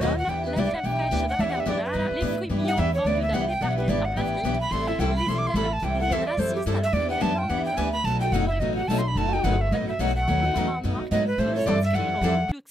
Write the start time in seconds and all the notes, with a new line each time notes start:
Already playing: F#4
0.00 D#2 B2 F#3 A3 D#4 F#4 B4 D#5
0.18 F#5
0.27 E2 E3 G3 B3 D4 E4 G4 B4 G5
0.44 B3 D4 G4 B4
0.56 C2 E3 G3 B3 D4 E4 G4 B4 D5
0.72 F#5, muted upright bass stroke
0.83 B1 E3 G3 B3 D4 E4 G4 B4 G5
1.11 D2 E3 G3 B3 D4 E4 G4 B4
1.29 F#5
1.39 E2 E3 G3 B3 D4 E4 G4 B4 E5
1.50 F#5
1.55 B3 D4 G4
1.60 E5
1.66 F#2 E3 G3 B3 D4 E4 G4 B4 D5
1.84 B4
1.93 G2 E3 G3 B3 D4 E4 G4 B4
2.11 muted upright bass stroke
2.21 A2 E3 G3 B3 D4 E4 G4 B4
2.49 G2 E3 G3 B3 D4 E4 G4 B4
2.65 B3 D4 G4 F#5
2.76 E2 E3 G3 B3 D4 E4 G4 B4 E5
2.94 C#5
3.05 D2 E3 G3 B3 D4 E4 G4 B4 D5
3.22 E5
3.32 C2 E3 G3 B3 D4 E4 G4 B4 F#5
3.49 G5
3.61 B1 E3 G3 B3 D4 E4 G4 B4 F#5
3.78 B3 D4 G4 B4
3.88 G#1 E3 G3 B3 D4 E4 G4 B4 D5
4.05 F#5
4.16 A1 E3 G3 B3 D4 E4 G4 B4 G5
4.43 B1 E3 G3 B3 D4 E4 G4 B4
4.61 B5
4.71 A1 E3 G3 C4 E4 A4 C6
4.88 C4 E4 A4 E5
4.99 C2 E3 G3 C4 E4 A4 G5
5.16 B5
5.26 B1 E3 G3 C4 E4 A4 C6
5.38 D6
5.47 C6
5.54 A1 E3 G3 C4 E4 A4 B5
5.73 A5
5.83 C2 E3 G3 C4 E4 A4 G5
6.00 C4 E4 A4 F#5
6.10 E2 E3 G3 C4 E4 A4 E5
6.27 D5
6.37 F#2 E3 G3 C4 E4 A4 C5
6.55 G4
6.66 G2 E3 G3 C4 E4 A4
6.83 E5
6.93 E2 E3 G3 B3 D4 E4 G4 B4 D5
7.09 B3 D4 G4 F#5
7.20 F#2 E3 G3 B3 D4 E4 G4 B4 A5
7.38 G5
7.49 E2 E3 G3 B3 D4 E4 G4 B4 F#5
7.65 G5
7.77 D2 E3 G3 B3 D4 E4 G4 B4 G#5
7.92 B5
8.04 B1 B2 F#3 A3 D#4 F#4 B4 A5
8.21 A3 D#4 F#4 G5
8.32 F#1 B2 F#3 A3 D#4 F#4 B4 F#5
8.48 E5
8.60 A1 B2 F#3 A3 D#4 F#4 B4 D#5
8.76 F#5
8.88 B1 B2 F#3 A3 D#4 F#4 B4 A5
8.98 C6
9.08 B5
9.15 F#1 B2 F#3 A3 D#4 F#4 B4 A5
9.33 A3 D#4 F#4 G5
9.44 G1 B2 F#3 A3 D#4 F#4 B4 F#5
9.61 E5
9.71 A1 B2 F#3 A3 D#4 F#4 B4 D#5
9.89 E5
9.99 B1 B2 F#3 A3 D#4 F#4 B4 F#5
10.16 F#5
10.27 D#2 B2 F#3 A3 D#4 F#4 B4
10.43 A3 D#4 F#4
10.56 E2 B2 F#3 A3 D#4 F#4 B4
10.83 F#2 B2 F#3 A3 D#4 F#4 B4
11.00 muted upright bass stroke
11.11 G#2 B2 F#3 A3 D#4 F#4 B4 D#5
11.27 B4
11.38 A2 E3 G3 C4 E4 A4 C5
11.56 C4 E4 A4 C#5
11.66 G2 E3 G3 C4 E4 A4 D5
11.84 E5
11.93 F#2 E3 G3 C4 E4 A4 F#5
12.21 F2 E3 G3 C4 E4 A4